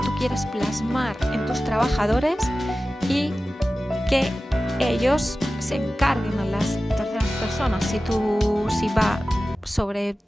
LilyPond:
<<
  \new Staff \with { instrumentName = "Grand piano" } { \time 4/4 \key e \dorian \tempo 4 = 100 b''8 g''4. e''8 fis''8 fis''8 r8 | a''8 fis''4. d''8 e''4 e''8 | d''4. cis''4. r8 e''8~ | e''4. g''4 a''4 b''8 | }
  \new Staff \with { instrumentName = "Twelve-string acoustic guitar" } { \time 4/4 \key e \dorian <g b d' b'>8 <g b d' b'>16 <b d' b'>16 <g b d' b'>8 <g b d' b'>16 <b d' b'>16 <d d' fis' a'>16 <d' fis' a'>16 <d d' fis' a'>8 <d d' fis' a'>16 <d' fis' a'>16 <d d' fis' a'>16 <d' fis' a'>16 | <b, fis b d' fis' b'>8 <b d' fis' b'>16 <b d' fis' b'>16 <b, fis b d' fis' b'>8 <b d' fis' b'>16 <b d' fis' b'>8 <b d' fis' b'>16 <b d' fis' b'>8 <b, fis b d' fis' b'>16 <b d' fis' b'>16 <b d' g' b'>16 <d' g' b'>16 | <b d' g' b'>8 <b d' g' b'>16 <d' g' b'>16 <b d' g' b'>8 <b d' g' b'>16 <d' g' b'>16 <a, a cis' e' a'>16 <cis' e' a'>16 <a cis' e' a'>8 <a, a cis' e' a'>16 <cis' e' a'>16 <a cis' e' a'>16 <cis' e' a'>16 | <e, e g b e' fis'>4 <e, e g b e' fis'>16 <g b e' fis'>16 <g b e'>8. <g b e' fis'>16 <g b e' fis'>8 <e, e g b e' fis'>16 <g b e' fis'>16 <g b e' fis'>16 <g b e' fis'>16 | }
  \new Staff \with { instrumentName = "Clean electric guitar" } { \clef bass \time 4/4 \key e \dorian <g d'>8 <g d'>8 <g d'>8 <g d'>8 <d d' fis'>8 <d d'>8 <d d'>8 <d d'>8 | <b, fis b>8 <b, fis>8 <b, fis>8 <b, fis>8 <b, fis>8 <b, fis>8 <b, fis>8 <b d' g'>8 | <b d'>8 <b d'>8 <b d'>8 <b d'>8 <a, a cis'>8 <a, a>8 <a, a>8 <a, a>8 | <e, e g b e' fis'>1 | }
  \new Staff \with { instrumentName = "Fingered electric bass" } { \clef bass \time 4/4 \key e \dorian g,,4 d,4 d,2 | b,,4 fis,4 b,,4. b,,8~ | b,,4 d,4 a,,2 | e,,2 r8 e,16 r16 e,,4 | }
  \new DrumStaff \with { instrumentName = "Drums" } \drummode { \time 4/4 hh16 sn8. <hh sn>4 <hh bd>8 sn8 <hh sn>8 bd8 | <hh bd>16 sn8. <hh sn>4 <hh bd>8. bd16 <hh sn>8 bd16 sn16 | hh16 sn8. <hh sn>4 <hh bd>4 <hh sn>8 bd8 | <cymc bd>8 hh16 bd16 <hh sn>8 hh8 <hh bd>8 hh16 sn16 <hh sn>8 <hh bd>8 | }
>>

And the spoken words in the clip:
tú quieres plasmar en tus trabajadores y que ellos se encarguen a las terceras personas si tú si va sobre